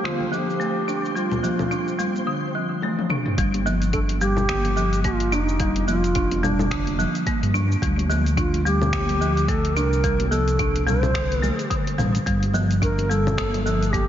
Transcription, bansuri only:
0.05 F4
0.33 G4
1.16 F4
3.93 A4
4.20 G4
5.05 F4
5.34 D#4
5.89 F4
6.44 D4
8.38 F4
8.66 G4
9.48 A4
9.74 A#4
10.30 A4
10.87 C5
12.83 A#4
13.10 A4
13.64 A4
13.91 G4

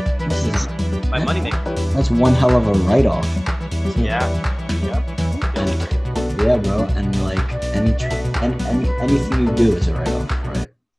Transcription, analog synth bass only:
0.30 E2
0.79 E2
1.28 E2
1.77 E2
2.25 E2
2.74 E2
3.23 E2
3.72 E2
4.20 E2
4.69 E2
5.18 E2
5.67 E2
6.16 B1
6.64 B1
7.13 B1
7.62 B1
8.11 B1
8.59 B1
9.08 B1
9.57 B1
10.06 B1
10.55 B1

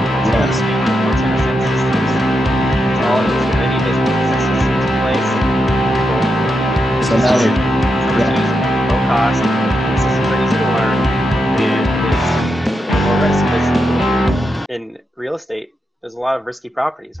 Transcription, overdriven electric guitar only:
0.02 G3 C4 E4
0.07 C3
0.30 C3 G3 C4
0.35 E4
0.55 C4 E4
0.60 G3
0.81 C3 G3 C4
0.85 E4
1.09 G3 C4 E4
1.35 C3 G3 C4
1.39 E4
1.62 C4 E4
1.67 G3
1.90 C3 G3 C4
1.95 E4
2.16 G3 C4 E4
2.21 C3
2.43 C3 G3 C4
2.48 E4
2.69 C4 E4
2.75 G3
2.97 C3 G3 C4 E4
3.23 C4 E4
3.29 G3
3.50 C3 G3 C4
3.55 E4
3.79 C4 E4
3.84 G3
4.05 C3 G3 C4
4.10 E4
4.31 G3 C4 E4
4.36 C3
4.57 C3 G3
4.61 C4 E4
4.83 C4 E4
4.88 G3
5.12 C3 G3 C4
5.16 E4
5.39 C4 E4
5.44 G3
5.66 C3 G3 C4
5.71 E4
5.94 C4 E4
5.98 G3
6.19 C3 G3
6.23 C4 E4
6.46 G3 C4 E4
6.51 C3
6.73 C3 G3 C4
6.78 E4
7.00 C4 E4
7.05 G3
7.27 C3 G3 C4
7.32 E4
7.55 C4 E4
7.60 G3
7.82 C3 G3 C4 E4
8.08 C4 E4
8.13 G3
8.34 C3 G3 C4
8.38 E4
8.62 G3 C4 E4
8.66 C3
8.88 C3 G3 C4
8.94 E4
9.15 C4 E4
9.20 G3
9.41 C3 G3 C4
9.45 E4
9.67 C4 E4
9.72 G3
9.94 C3 G3 C4
9.98 E4
10.21 C4 E4
10.26 G3
10.50 C3 G3 C4 E4
10.75 G3 C4 E4
10.80 C3
11.02 C3 G3 C4
11.07 E4
11.30 C4 E4
11.35 G3
11.57 C3 G3 C4 E4
11.83 C4 E4
11.88 G3
12.10 E2 B2 E3
12.37 E2 B2
12.89 G2 D3 G3
13.44 E2 B2 E3
13.99 C3 G3 C4
14.27 E2 B2

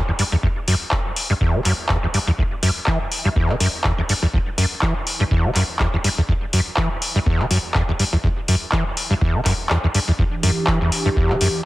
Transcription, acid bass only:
0.08 E2
0.19 G2
0.32 E2
0.43 E2
0.68 F#2
1.30 G2
1.41 E2
1.54 D3
1.65 F#2
1.90 E2
2.03 E2
2.14 G2
2.27 E2
2.38 E2
2.63 F#2
2.87 E3
3.25 G2
3.36 E2
3.50 D3
3.60 F#2
3.85 E2
3.98 E2
4.09 G2
4.23 E2
4.33 E2
4.58 F#2
4.82 E3
5.20 G2
5.31 E2
5.45 D3
5.56 F#2
5.80 E2
5.93 E2
6.04 G2
6.18 E2
6.29 E2
6.53 F#2
6.78 E3
7.15 G2
7.26 E2
7.40 D3
7.51 F#2
7.75 E2
7.89 E2
7.99 G2
8.13 E2
8.24 E2
8.48 F#2
8.73 E3
9.10 G2
9.21 E2
9.35 D3
9.46 F#2
9.70 E2
9.84 E2
9.95 G2
10.08 E2
10.19 E2
10.43 F#2
10.68 E3
10.81 E2
11.05 G2
11.16 E2
11.30 D3
11.41 F#2

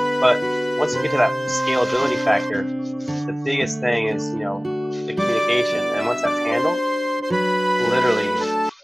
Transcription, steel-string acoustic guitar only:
Already playing: D3 G3 B3
0.42 F#4
0.92 C3
1.47 C4
2.00 D4
2.54 C4
3.08 D3
3.61 A3
4.11 D4
4.65 F#4
5.17 G3
5.72 B3
6.25 D4
7.30 F#3
7.85 A3
8.39 D4

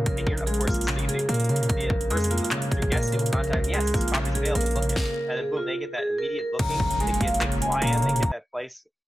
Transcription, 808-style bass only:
0.06 A#1
0.27 A#1
0.68 A#1
0.99 G#1
1.29 A#2
1.49 C#3
1.60 A#2
1.70 A#1
1.90 A#1
2.10 F2
2.72 A#1
2.82 A#1
2.92 A#2
3.33 A#1
3.53 C#2
3.94 A#1
4.55 A#1
6.59 A#1
6.80 A#1
7.21 A#1
7.52 G#1
7.82 A#2
8.02 C#3
8.13 A#2
8.23 A#1

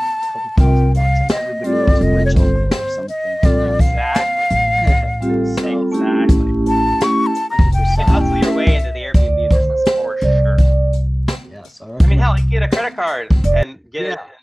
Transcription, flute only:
Already playing: A5
0.59 G5
0.96 F5
1.31 D#5
1.66 D5
2.03 D#5
2.26 C#5
2.38 C5
2.74 C5
3.09 D#5
3.45 D5
3.80 F5
6.68 A5
7.03 C#6
7.27 A5
7.50 A#5
7.73 G5
7.97 A5
8.21 G5
8.45 E5

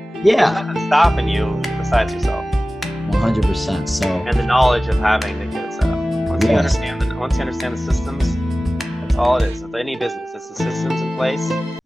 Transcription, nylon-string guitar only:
Already playing: C4
0.76 A4
1.05 G4
1.66 G4
1.95 F4
2.25 G4
3.14 C5
3.43 A4
4.04 A4
4.35 G4
4.65 A4
5.55 G4
5.84 E4
6.44 E4
6.74 A4
9.94 A4
10.01 G4
10.60 A4
10.90 A4
11.50 C5

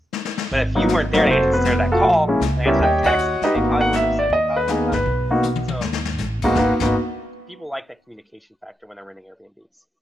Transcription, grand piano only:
0.75 F#3 A#3 B3 D#4
1.13 F#3 A3 A#3 C4 D#4 F#4 A#4
1.30 C4 F#4 A4 C5
1.53 B3 B4
1.92 A3 F4 F#4 A4
2.28 G#3 A#3 C#4 E4
2.65 G3 B3 C#4 E4 G4 A#4 C#5 E5
2.82 G4 C#5 D#5 G5
3.06 F#4 C#5 D#5 F#5
3.44 D#4 G4 B4 D#5
3.55 A#3 B3 D#4 F#4
3.81 F#5
3.96 E5
4.19 D5
4.33 D#5
4.56 B4
4.69 A#3 B3 D#4 G#4
4.94 B4
5.31 A#3 B3 D#4 F#4
6.44 G#2 A#3 B3 D#4 F#4
6.57 A#3 B3 D#4 F#4 B4
6.82 A#3 B3 D#4 F#4 B4

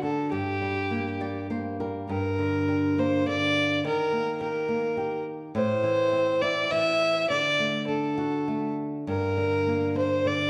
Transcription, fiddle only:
0.04 A4
0.32 G4
2.10 A#4
2.99 C5
3.28 D5
3.86 A#4
4.42 A#4
5.56 C5
6.42 D5
6.71 E5
7.30 D5
7.88 A4
9.09 A#4
9.98 C5
10.28 D5

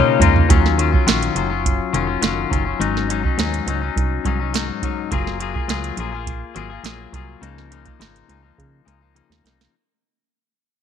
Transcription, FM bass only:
0.20 C#2
0.50 D#2
1.07 A#1
1.36 F#1
1.94 F1
2.22 F#1
2.51 F#1
2.80 G#1
3.38 D#2
3.67 C#2
3.96 C2
4.25 C2
5.12 F#1
5.68 C#2
5.97 A#1
6.56 G#1
6.84 A#1
7.13 C2
7.42 C#2
8.00 G#1
8.29 C#2
8.58 C#3
8.87 C#2
9.30 D#2
9.44 C2

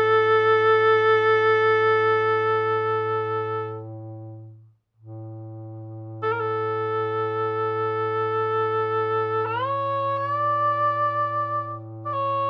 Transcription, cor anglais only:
Already playing: A4
6.23 A4
6.32 A#4
6.40 A4
9.46 C#5
10.17 C#5
10.30 D5
12.05 D5
12.13 C#5

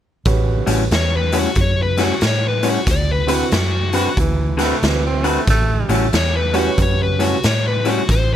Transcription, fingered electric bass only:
0.26 A1
0.67 A1
0.91 E2
1.56 F#2
2.22 A2
2.87 D2
3.52 F#2
4.17 D2
4.82 D2
5.48 A1
5.89 A1
6.13 E2
6.78 F#2
7.44 A2
8.09 A1

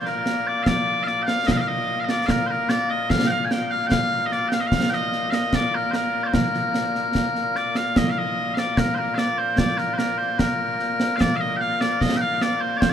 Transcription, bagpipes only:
Already playing: A#2 A#3
0.06 A#4
0.47 D5
0.63 F5
0.67 D5
1.03 F5
1.07 D5
1.22 G5
1.27 F5
1.47 D#5
1.52 F5
1.57 D#5 F5
1.67 D#5
2.00 F5
2.04 D#5
2.10 D5
2.26 F5
2.30 A#4
2.46 C5
2.50 A#4
2.69 D5
2.90 D#5
3.10 F5
3.27 F5 G5
3.45 G#5
3.51 G5
3.71 F5
3.87 G5
3.91 F5
4.26 D#5
4.32 D5
4.48 G5
4.53 F5
4.60 D#5
4.67 F5
4.90 D#5 G5
5.30 D#5 F5
5.55 D5
5.75 A#4
5.91 A#4 C5
6.23 C5 D5
6.33 A#4
7.56 D5
7.76 F5
7.97 D#5
8.10 F5
8.18 D#5
8.54 F5
8.58 D5
8.78 A#4
8.94 A#4 C5
9.15 D5 F5
9.38 C5
9.58 D5
9.78 A#4
9.93 C5
9.98 A#4
10.18 C5
10.39 A#4
11.16 F5
11.21 D5
11.36 F5
11.40 D#5
11.56 G5
11.61 F5
11.81 D5
12.01 D#5
12.16 G5
12.21 F5
12.42 D5
12.61 C5
12.77 C5 D5

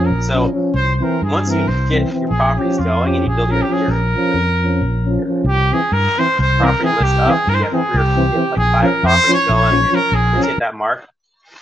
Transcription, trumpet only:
0.05 A#4
0.76 C5
0.96 C5
1.03 A#4
1.24 G#4
1.50 A#4
1.68 C5
2.30 G#4
2.58 G4
2.79 F4
3.07 G4
3.28 G#4
3.51 A#4
3.62 G4
3.72 G#4
3.91 A#4
5.45 G4
5.73 G#4
5.93 A#4
6.19 C5
6.41 C5
6.64 A#4
6.84 G#4
7.03 G4
7.30 G#4
7.49 A#4
7.55 C5
7.63 A#4
7.74 G#4
7.97 G4
8.57 G#4
8.83 A#4
9.06 C5
9.34 C#5
9.54 C#5
9.95 A#4
10.14 G#4
10.43 A#4

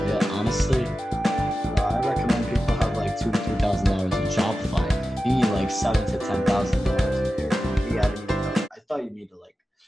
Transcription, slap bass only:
Already playing: G1
0.46 G1
1.12 A1
1.38 G1
1.64 A1
1.90 A1
2.16 G1
2.29 B1
2.56 F1
2.82 G1
3.21 A1
3.47 B1
3.73 A1
4.12 G1
4.64 B1
4.90 C2
5.30 B1
5.55 C2
5.82 C2
6.08 B1
6.34 E2
6.47 B1
6.73 B1
6.99 C2
7.38 D2
7.64 C2
7.90 A1
8.30 G1

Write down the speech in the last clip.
Yeah, honestly, bro, I recommend people have like two to three thousand dollars in Shopify. You need like seven to ten thousand dollars in Airbnb. I didn't even know. I thought you needed like